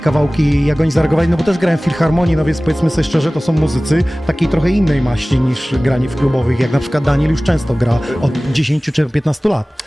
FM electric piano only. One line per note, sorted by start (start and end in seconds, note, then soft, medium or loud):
0.00 0.90 G#3 medium
0.00 0.91 A#3 medium
0.00 0.91 C4 medium
0.00 0.91 D#4 medium
0.00 0.92 G5 medium
0.94 2.21 G#3 medium
0.94 2.21 A#3 medium
0.94 2.22 C4 medium
0.94 2.22 D#4 medium
0.94 2.22 G5 medium
2.25 4.38 G#3 medium
2.25 4.39 C#4 medium
2.25 4.39 D#4 medium
2.25 4.40 F4 medium
2.25 4.39 C5 medium
4.43 5.28 G#3 medium
4.43 5.28 C#4 medium
4.43 5.28 D#4 medium
4.43 5.29 F4 medium
5.73 7.86 G#3 medium
5.73 7.86 A#3 medium
5.73 7.87 C#4 medium
5.73 7.87 F4 medium
7.91 8.57 G#3 medium
7.91 8.57 A#3 medium
7.91 8.57 C#4 medium
7.91 8.57 F4 medium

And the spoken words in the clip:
kawałki, jak oni zareagowali, no bo też grałem w filharmonii, no więc powiedzmy sobie szczerze, to są muzycy takiej trochę innej maści niż granie w klubowych, jak na przykład Daniel już często gra od 10 czy 15 lat.